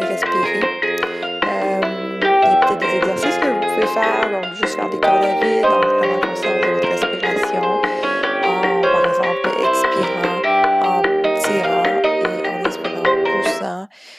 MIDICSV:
0, 0, Header, 1, 5, 480
1, 0, Start_track
1, 0, Tempo, 401338
1, 255, Time_signature, 4, 2, 24, 8
1, 16300, End_track
2, 0, Start_track
2, 0, Title_t, "Cuban tres"
2, 0, Program_c, 0, 25
2, 0, Note_on_c, 0, 76, 94
2, 230, Note_off_c, 0, 76, 0
2, 308, Note_on_c, 0, 72, 90
2, 506, Note_off_c, 0, 72, 0
2, 542, Note_on_c, 0, 70, 66
2, 1909, Note_off_c, 0, 70, 0
2, 2686, Note_on_c, 0, 67, 88
2, 3141, Note_on_c, 0, 72, 104
2, 3163, Note_off_c, 0, 67, 0
2, 3205, Note_off_c, 0, 72, 0
2, 3399, Note_on_c, 0, 70, 85
2, 3872, Note_on_c, 0, 68, 77
2, 3879, Note_off_c, 0, 70, 0
2, 5492, Note_off_c, 0, 68, 0
2, 6025, Note_on_c, 0, 67, 75
2, 6241, Note_off_c, 0, 67, 0
2, 6258, Note_on_c, 0, 70, 71
2, 6739, Note_off_c, 0, 70, 0
2, 6744, Note_on_c, 0, 72, 75
2, 7217, Note_off_c, 0, 72, 0
2, 7222, Note_on_c, 0, 73, 86
2, 7662, Note_off_c, 0, 73, 0
2, 7703, Note_on_c, 0, 72, 82
2, 8176, Note_off_c, 0, 72, 0
2, 8181, Note_on_c, 0, 70, 78
2, 8669, Note_off_c, 0, 70, 0
2, 8674, Note_on_c, 0, 68, 78
2, 9573, Note_off_c, 0, 68, 0
2, 9849, Note_on_c, 0, 67, 74
2, 10077, Note_on_c, 0, 70, 80
2, 10096, Note_off_c, 0, 67, 0
2, 10555, Note_off_c, 0, 70, 0
2, 10560, Note_on_c, 0, 72, 84
2, 11033, Note_off_c, 0, 72, 0
2, 11038, Note_on_c, 0, 73, 90
2, 11511, Note_off_c, 0, 73, 0
2, 11516, Note_on_c, 0, 72, 82
2, 11989, Note_off_c, 0, 72, 0
2, 11994, Note_on_c, 0, 70, 83
2, 12480, Note_on_c, 0, 67, 80
2, 12496, Note_off_c, 0, 70, 0
2, 13398, Note_off_c, 0, 67, 0
2, 13678, Note_on_c, 0, 70, 84
2, 13920, Note_off_c, 0, 70, 0
2, 13925, Note_on_c, 0, 77, 82
2, 14398, Note_off_c, 0, 77, 0
2, 14403, Note_on_c, 0, 75, 92
2, 15349, Note_off_c, 0, 75, 0
2, 15363, Note_on_c, 0, 75, 89
2, 15430, Note_off_c, 0, 75, 0
2, 15620, Note_on_c, 0, 72, 87
2, 15684, Note_off_c, 0, 72, 0
2, 15851, Note_on_c, 0, 70, 82
2, 16300, Note_off_c, 0, 70, 0
2, 16300, End_track
3, 0, Start_track
3, 0, Title_t, "Cuban tres"
3, 0, Program_c, 1, 25
3, 17, Note_on_c, 1, 65, 82
3, 481, Note_off_c, 1, 65, 0
3, 510, Note_on_c, 1, 68, 65
3, 735, Note_off_c, 1, 68, 0
3, 748, Note_on_c, 1, 72, 65
3, 974, Note_off_c, 1, 72, 0
3, 988, Note_on_c, 1, 68, 72
3, 1446, Note_off_c, 1, 68, 0
3, 1464, Note_on_c, 1, 77, 74
3, 1692, Note_off_c, 1, 77, 0
3, 1700, Note_on_c, 1, 72, 64
3, 2162, Note_off_c, 1, 72, 0
3, 2176, Note_on_c, 1, 64, 71
3, 2639, Note_off_c, 1, 64, 0
3, 2652, Note_on_c, 1, 67, 73
3, 2885, Note_off_c, 1, 67, 0
3, 2898, Note_on_c, 1, 76, 79
3, 3360, Note_off_c, 1, 76, 0
3, 3373, Note_on_c, 1, 72, 77
3, 3838, Note_off_c, 1, 72, 0
3, 3857, Note_on_c, 1, 65, 91
3, 4320, Note_off_c, 1, 65, 0
3, 4330, Note_on_c, 1, 68, 74
3, 4563, Note_off_c, 1, 68, 0
3, 4579, Note_on_c, 1, 72, 67
3, 4807, Note_off_c, 1, 72, 0
3, 4824, Note_on_c, 1, 68, 71
3, 5283, Note_off_c, 1, 68, 0
3, 5299, Note_on_c, 1, 77, 68
3, 5527, Note_off_c, 1, 77, 0
3, 5538, Note_on_c, 1, 72, 66
3, 5999, Note_off_c, 1, 72, 0
3, 6013, Note_on_c, 1, 63, 76
3, 6244, Note_off_c, 1, 63, 0
3, 6248, Note_on_c, 1, 67, 70
3, 6714, Note_off_c, 1, 67, 0
3, 6732, Note_on_c, 1, 63, 79
3, 7196, Note_off_c, 1, 63, 0
3, 7210, Note_on_c, 1, 67, 69
3, 7442, Note_off_c, 1, 67, 0
3, 7449, Note_on_c, 1, 70, 63
3, 7679, Note_off_c, 1, 70, 0
3, 7684, Note_on_c, 1, 68, 85
3, 8151, Note_off_c, 1, 68, 0
3, 8168, Note_on_c, 1, 72, 72
3, 8399, Note_off_c, 1, 72, 0
3, 8404, Note_on_c, 1, 77, 66
3, 8639, Note_off_c, 1, 77, 0
3, 8643, Note_on_c, 1, 68, 76
3, 9111, Note_off_c, 1, 68, 0
3, 9123, Note_on_c, 1, 72, 71
3, 9591, Note_off_c, 1, 72, 0
3, 9605, Note_on_c, 1, 61, 92
3, 9828, Note_off_c, 1, 61, 0
3, 9842, Note_on_c, 1, 61, 75
3, 10078, Note_off_c, 1, 61, 0
3, 10086, Note_on_c, 1, 67, 75
3, 10553, Note_off_c, 1, 67, 0
3, 10562, Note_on_c, 1, 61, 90
3, 11030, Note_off_c, 1, 61, 0
3, 11047, Note_on_c, 1, 67, 67
3, 11281, Note_off_c, 1, 67, 0
3, 11288, Note_on_c, 1, 70, 70
3, 11521, Note_off_c, 1, 70, 0
3, 11533, Note_on_c, 1, 64, 81
3, 11997, Note_off_c, 1, 64, 0
3, 12008, Note_on_c, 1, 67, 66
3, 12242, Note_off_c, 1, 67, 0
3, 12253, Note_on_c, 1, 72, 74
3, 12482, Note_off_c, 1, 72, 0
3, 12487, Note_on_c, 1, 64, 70
3, 12954, Note_off_c, 1, 64, 0
3, 12963, Note_on_c, 1, 67, 71
3, 13432, Note_off_c, 1, 67, 0
3, 13444, Note_on_c, 1, 63, 87
3, 13671, Note_off_c, 1, 63, 0
3, 13685, Note_on_c, 1, 63, 76
3, 13913, Note_on_c, 1, 67, 74
3, 13921, Note_off_c, 1, 63, 0
3, 14388, Note_off_c, 1, 67, 0
3, 14395, Note_on_c, 1, 63, 87
3, 14869, Note_off_c, 1, 63, 0
3, 14881, Note_on_c, 1, 67, 70
3, 15116, Note_off_c, 1, 67, 0
3, 15121, Note_on_c, 1, 70, 68
3, 15356, Note_off_c, 1, 70, 0
3, 15361, Note_on_c, 1, 67, 79
3, 15833, Note_off_c, 1, 67, 0
3, 15851, Note_on_c, 1, 72, 65
3, 16083, Note_off_c, 1, 72, 0
3, 16088, Note_on_c, 1, 76, 69
3, 16300, Note_off_c, 1, 76, 0
3, 16300, End_track
4, 0, Start_track
4, 0, Title_t, "Tuba"
4, 0, Program_c, 2, 58
4, 0, Note_on_c, 2, 41, 82
4, 902, Note_off_c, 2, 41, 0
4, 976, Note_on_c, 2, 41, 82
4, 1646, Note_off_c, 2, 41, 0
4, 1696, Note_on_c, 2, 36, 83
4, 2822, Note_off_c, 2, 36, 0
4, 2890, Note_on_c, 2, 40, 97
4, 3563, Note_off_c, 2, 40, 0
4, 3611, Note_on_c, 2, 41, 91
4, 4738, Note_off_c, 2, 41, 0
4, 4802, Note_on_c, 2, 36, 90
4, 5176, Note_off_c, 2, 36, 0
4, 5529, Note_on_c, 2, 39, 93
4, 6657, Note_off_c, 2, 39, 0
4, 6731, Note_on_c, 2, 43, 100
4, 7402, Note_off_c, 2, 43, 0
4, 7449, Note_on_c, 2, 41, 95
4, 8576, Note_off_c, 2, 41, 0
4, 8651, Note_on_c, 2, 36, 87
4, 9321, Note_off_c, 2, 36, 0
4, 9370, Note_on_c, 2, 31, 96
4, 10497, Note_off_c, 2, 31, 0
4, 10567, Note_on_c, 2, 37, 97
4, 10938, Note_off_c, 2, 37, 0
4, 11282, Note_on_c, 2, 36, 93
4, 12414, Note_off_c, 2, 36, 0
4, 12476, Note_on_c, 2, 43, 92
4, 13155, Note_off_c, 2, 43, 0
4, 13202, Note_on_c, 2, 39, 89
4, 14335, Note_off_c, 2, 39, 0
4, 14393, Note_on_c, 2, 39, 95
4, 15075, Note_off_c, 2, 39, 0
4, 15120, Note_on_c, 2, 40, 98
4, 16256, Note_off_c, 2, 40, 0
4, 16300, End_track
5, 0, Start_track
5, 0, Title_t, "Drums"
5, 16, Note_on_c, 9, 63, 33
5, 135, Note_off_c, 9, 63, 0
5, 259, Note_on_c, 9, 63, 31
5, 263, Note_on_c, 9, 75, 61
5, 273, Note_on_c, 9, 60, 62
5, 378, Note_off_c, 9, 63, 0
5, 382, Note_off_c, 9, 75, 0
5, 392, Note_off_c, 9, 60, 0
5, 506, Note_on_c, 9, 63, 31
5, 518, Note_on_c, 9, 60, 33
5, 625, Note_off_c, 9, 63, 0
5, 637, Note_off_c, 9, 60, 0
5, 734, Note_on_c, 9, 63, 86
5, 753, Note_on_c, 9, 60, 46
5, 854, Note_off_c, 9, 63, 0
5, 872, Note_off_c, 9, 60, 0
5, 980, Note_on_c, 9, 63, 33
5, 983, Note_on_c, 9, 75, 71
5, 1099, Note_off_c, 9, 63, 0
5, 1102, Note_off_c, 9, 75, 0
5, 1226, Note_on_c, 9, 63, 32
5, 1230, Note_on_c, 9, 60, 74
5, 1345, Note_off_c, 9, 63, 0
5, 1349, Note_off_c, 9, 60, 0
5, 1456, Note_on_c, 9, 63, 31
5, 1466, Note_on_c, 9, 60, 30
5, 1576, Note_off_c, 9, 63, 0
5, 1586, Note_off_c, 9, 60, 0
5, 1701, Note_on_c, 9, 60, 73
5, 1701, Note_on_c, 9, 61, 78
5, 1703, Note_on_c, 9, 63, 80
5, 1703, Note_on_c, 9, 75, 61
5, 1820, Note_off_c, 9, 60, 0
5, 1820, Note_off_c, 9, 61, 0
5, 1822, Note_off_c, 9, 63, 0
5, 1822, Note_off_c, 9, 75, 0
5, 1933, Note_on_c, 9, 63, 85
5, 1946, Note_on_c, 9, 60, 35
5, 2053, Note_off_c, 9, 63, 0
5, 2065, Note_off_c, 9, 60, 0
5, 2179, Note_on_c, 9, 63, 36
5, 2187, Note_on_c, 9, 60, 63
5, 2299, Note_off_c, 9, 63, 0
5, 2306, Note_off_c, 9, 60, 0
5, 2412, Note_on_c, 9, 63, 31
5, 2531, Note_off_c, 9, 63, 0
5, 2650, Note_on_c, 9, 63, 89
5, 2659, Note_on_c, 9, 75, 64
5, 2663, Note_on_c, 9, 60, 53
5, 2769, Note_off_c, 9, 63, 0
5, 2779, Note_off_c, 9, 75, 0
5, 2782, Note_off_c, 9, 60, 0
5, 2886, Note_on_c, 9, 63, 32
5, 3006, Note_off_c, 9, 63, 0
5, 3131, Note_on_c, 9, 63, 33
5, 3136, Note_on_c, 9, 60, 75
5, 3251, Note_off_c, 9, 63, 0
5, 3255, Note_off_c, 9, 60, 0
5, 3368, Note_on_c, 9, 75, 58
5, 3369, Note_on_c, 9, 63, 34
5, 3488, Note_off_c, 9, 75, 0
5, 3489, Note_off_c, 9, 63, 0
5, 3596, Note_on_c, 9, 63, 80
5, 3616, Note_on_c, 9, 60, 65
5, 3616, Note_on_c, 9, 61, 82
5, 3716, Note_off_c, 9, 63, 0
5, 3736, Note_off_c, 9, 60, 0
5, 3736, Note_off_c, 9, 61, 0
5, 3837, Note_on_c, 9, 63, 33
5, 3957, Note_off_c, 9, 63, 0
5, 4083, Note_on_c, 9, 63, 34
5, 4088, Note_on_c, 9, 75, 58
5, 4093, Note_on_c, 9, 60, 64
5, 4203, Note_off_c, 9, 63, 0
5, 4207, Note_off_c, 9, 75, 0
5, 4212, Note_off_c, 9, 60, 0
5, 4324, Note_on_c, 9, 63, 33
5, 4335, Note_on_c, 9, 60, 31
5, 4444, Note_off_c, 9, 63, 0
5, 4455, Note_off_c, 9, 60, 0
5, 4565, Note_on_c, 9, 63, 92
5, 4577, Note_on_c, 9, 60, 51
5, 4684, Note_off_c, 9, 63, 0
5, 4697, Note_off_c, 9, 60, 0
5, 4809, Note_on_c, 9, 63, 29
5, 4813, Note_on_c, 9, 75, 67
5, 4929, Note_off_c, 9, 63, 0
5, 4933, Note_off_c, 9, 75, 0
5, 5050, Note_on_c, 9, 63, 33
5, 5056, Note_on_c, 9, 60, 71
5, 5170, Note_off_c, 9, 63, 0
5, 5176, Note_off_c, 9, 60, 0
5, 5287, Note_on_c, 9, 63, 30
5, 5297, Note_on_c, 9, 60, 31
5, 5407, Note_off_c, 9, 63, 0
5, 5416, Note_off_c, 9, 60, 0
5, 5532, Note_on_c, 9, 63, 82
5, 5536, Note_on_c, 9, 75, 62
5, 5537, Note_on_c, 9, 60, 72
5, 5537, Note_on_c, 9, 61, 79
5, 5651, Note_off_c, 9, 63, 0
5, 5655, Note_off_c, 9, 75, 0
5, 5657, Note_off_c, 9, 60, 0
5, 5657, Note_off_c, 9, 61, 0
5, 5767, Note_on_c, 9, 63, 85
5, 5775, Note_on_c, 9, 60, 33
5, 5887, Note_off_c, 9, 63, 0
5, 5894, Note_off_c, 9, 60, 0
5, 6009, Note_on_c, 9, 63, 33
5, 6012, Note_on_c, 9, 60, 67
5, 6128, Note_off_c, 9, 63, 0
5, 6131, Note_off_c, 9, 60, 0
5, 6249, Note_on_c, 9, 63, 36
5, 6369, Note_off_c, 9, 63, 0
5, 6474, Note_on_c, 9, 63, 80
5, 6486, Note_on_c, 9, 60, 48
5, 6489, Note_on_c, 9, 75, 65
5, 6594, Note_off_c, 9, 63, 0
5, 6605, Note_off_c, 9, 60, 0
5, 6608, Note_off_c, 9, 75, 0
5, 6720, Note_on_c, 9, 63, 33
5, 6840, Note_off_c, 9, 63, 0
5, 6966, Note_on_c, 9, 63, 28
5, 6968, Note_on_c, 9, 60, 66
5, 7085, Note_off_c, 9, 63, 0
5, 7087, Note_off_c, 9, 60, 0
5, 7205, Note_on_c, 9, 63, 28
5, 7211, Note_on_c, 9, 75, 55
5, 7325, Note_off_c, 9, 63, 0
5, 7330, Note_off_c, 9, 75, 0
5, 7439, Note_on_c, 9, 63, 86
5, 7449, Note_on_c, 9, 60, 68
5, 7449, Note_on_c, 9, 61, 78
5, 7558, Note_off_c, 9, 63, 0
5, 7569, Note_off_c, 9, 60, 0
5, 7569, Note_off_c, 9, 61, 0
5, 7680, Note_on_c, 9, 63, 35
5, 7799, Note_off_c, 9, 63, 0
5, 7923, Note_on_c, 9, 63, 33
5, 7927, Note_on_c, 9, 60, 60
5, 7933, Note_on_c, 9, 75, 58
5, 8043, Note_off_c, 9, 63, 0
5, 8046, Note_off_c, 9, 60, 0
5, 8053, Note_off_c, 9, 75, 0
5, 8162, Note_on_c, 9, 63, 36
5, 8167, Note_on_c, 9, 60, 32
5, 8282, Note_off_c, 9, 63, 0
5, 8286, Note_off_c, 9, 60, 0
5, 8392, Note_on_c, 9, 63, 93
5, 8404, Note_on_c, 9, 60, 51
5, 8512, Note_off_c, 9, 63, 0
5, 8523, Note_off_c, 9, 60, 0
5, 8638, Note_on_c, 9, 63, 33
5, 8653, Note_on_c, 9, 75, 69
5, 8757, Note_off_c, 9, 63, 0
5, 8772, Note_off_c, 9, 75, 0
5, 8881, Note_on_c, 9, 63, 32
5, 8890, Note_on_c, 9, 60, 75
5, 9001, Note_off_c, 9, 63, 0
5, 9009, Note_off_c, 9, 60, 0
5, 9126, Note_on_c, 9, 63, 28
5, 9133, Note_on_c, 9, 60, 36
5, 9246, Note_off_c, 9, 63, 0
5, 9253, Note_off_c, 9, 60, 0
5, 9365, Note_on_c, 9, 63, 87
5, 9374, Note_on_c, 9, 60, 70
5, 9374, Note_on_c, 9, 61, 76
5, 9377, Note_on_c, 9, 75, 60
5, 9485, Note_off_c, 9, 63, 0
5, 9494, Note_off_c, 9, 60, 0
5, 9494, Note_off_c, 9, 61, 0
5, 9497, Note_off_c, 9, 75, 0
5, 9600, Note_on_c, 9, 63, 80
5, 9614, Note_on_c, 9, 60, 31
5, 9719, Note_off_c, 9, 63, 0
5, 9733, Note_off_c, 9, 60, 0
5, 9845, Note_on_c, 9, 63, 32
5, 9849, Note_on_c, 9, 60, 61
5, 9964, Note_off_c, 9, 63, 0
5, 9969, Note_off_c, 9, 60, 0
5, 10085, Note_on_c, 9, 63, 32
5, 10205, Note_off_c, 9, 63, 0
5, 10321, Note_on_c, 9, 63, 86
5, 10326, Note_on_c, 9, 60, 49
5, 10337, Note_on_c, 9, 75, 62
5, 10441, Note_off_c, 9, 63, 0
5, 10445, Note_off_c, 9, 60, 0
5, 10457, Note_off_c, 9, 75, 0
5, 10570, Note_on_c, 9, 63, 31
5, 10690, Note_off_c, 9, 63, 0
5, 10811, Note_on_c, 9, 63, 30
5, 10815, Note_on_c, 9, 60, 73
5, 10930, Note_off_c, 9, 63, 0
5, 10935, Note_off_c, 9, 60, 0
5, 11047, Note_on_c, 9, 75, 62
5, 11054, Note_on_c, 9, 63, 32
5, 11166, Note_off_c, 9, 75, 0
5, 11174, Note_off_c, 9, 63, 0
5, 11290, Note_on_c, 9, 63, 85
5, 11293, Note_on_c, 9, 60, 71
5, 11293, Note_on_c, 9, 61, 72
5, 11409, Note_off_c, 9, 63, 0
5, 11413, Note_off_c, 9, 60, 0
5, 11413, Note_off_c, 9, 61, 0
5, 11525, Note_on_c, 9, 63, 33
5, 11644, Note_off_c, 9, 63, 0
5, 11765, Note_on_c, 9, 63, 33
5, 11767, Note_on_c, 9, 75, 68
5, 11773, Note_on_c, 9, 60, 60
5, 11885, Note_off_c, 9, 63, 0
5, 11886, Note_off_c, 9, 75, 0
5, 11893, Note_off_c, 9, 60, 0
5, 12003, Note_on_c, 9, 63, 33
5, 12015, Note_on_c, 9, 60, 33
5, 12122, Note_off_c, 9, 63, 0
5, 12135, Note_off_c, 9, 60, 0
5, 12241, Note_on_c, 9, 63, 88
5, 12251, Note_on_c, 9, 60, 54
5, 12361, Note_off_c, 9, 63, 0
5, 12371, Note_off_c, 9, 60, 0
5, 12484, Note_on_c, 9, 75, 59
5, 12487, Note_on_c, 9, 63, 31
5, 12603, Note_off_c, 9, 75, 0
5, 12606, Note_off_c, 9, 63, 0
5, 12724, Note_on_c, 9, 60, 79
5, 12725, Note_on_c, 9, 63, 31
5, 12844, Note_off_c, 9, 60, 0
5, 12844, Note_off_c, 9, 63, 0
5, 12957, Note_on_c, 9, 63, 31
5, 12966, Note_on_c, 9, 60, 32
5, 13076, Note_off_c, 9, 63, 0
5, 13086, Note_off_c, 9, 60, 0
5, 13200, Note_on_c, 9, 63, 87
5, 13207, Note_on_c, 9, 60, 63
5, 13207, Note_on_c, 9, 61, 81
5, 13207, Note_on_c, 9, 75, 63
5, 13319, Note_off_c, 9, 63, 0
5, 13327, Note_off_c, 9, 60, 0
5, 13327, Note_off_c, 9, 61, 0
5, 13327, Note_off_c, 9, 75, 0
5, 13440, Note_on_c, 9, 63, 75
5, 13445, Note_on_c, 9, 60, 33
5, 13560, Note_off_c, 9, 63, 0
5, 13565, Note_off_c, 9, 60, 0
5, 13685, Note_on_c, 9, 60, 69
5, 13690, Note_on_c, 9, 63, 35
5, 13805, Note_off_c, 9, 60, 0
5, 13810, Note_off_c, 9, 63, 0
5, 13924, Note_on_c, 9, 63, 34
5, 14044, Note_off_c, 9, 63, 0
5, 14167, Note_on_c, 9, 63, 84
5, 14168, Note_on_c, 9, 75, 70
5, 14172, Note_on_c, 9, 60, 50
5, 14287, Note_off_c, 9, 63, 0
5, 14287, Note_off_c, 9, 75, 0
5, 14291, Note_off_c, 9, 60, 0
5, 14419, Note_on_c, 9, 63, 33
5, 14539, Note_off_c, 9, 63, 0
5, 14650, Note_on_c, 9, 60, 77
5, 14657, Note_on_c, 9, 63, 32
5, 14770, Note_off_c, 9, 60, 0
5, 14777, Note_off_c, 9, 63, 0
5, 14884, Note_on_c, 9, 75, 62
5, 14889, Note_on_c, 9, 63, 30
5, 15004, Note_off_c, 9, 75, 0
5, 15009, Note_off_c, 9, 63, 0
5, 15130, Note_on_c, 9, 63, 85
5, 15133, Note_on_c, 9, 60, 65
5, 15133, Note_on_c, 9, 61, 88
5, 15250, Note_off_c, 9, 63, 0
5, 15253, Note_off_c, 9, 60, 0
5, 15253, Note_off_c, 9, 61, 0
5, 15372, Note_on_c, 9, 63, 34
5, 15492, Note_off_c, 9, 63, 0
5, 15605, Note_on_c, 9, 60, 69
5, 15611, Note_on_c, 9, 75, 70
5, 15612, Note_on_c, 9, 63, 32
5, 15725, Note_off_c, 9, 60, 0
5, 15730, Note_off_c, 9, 75, 0
5, 15732, Note_off_c, 9, 63, 0
5, 15850, Note_on_c, 9, 63, 31
5, 15852, Note_on_c, 9, 60, 34
5, 15969, Note_off_c, 9, 63, 0
5, 15971, Note_off_c, 9, 60, 0
5, 16091, Note_on_c, 9, 60, 51
5, 16097, Note_on_c, 9, 63, 93
5, 16211, Note_off_c, 9, 60, 0
5, 16217, Note_off_c, 9, 63, 0
5, 16300, End_track
0, 0, End_of_file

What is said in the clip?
de respirer? Euh, il y a peut-être des exercices que vous pouvez faire, donc juste faire des cordes à vide en prenant conscience de votre respiration, en par exemple expirant, en tirant et en inspirant, poussant.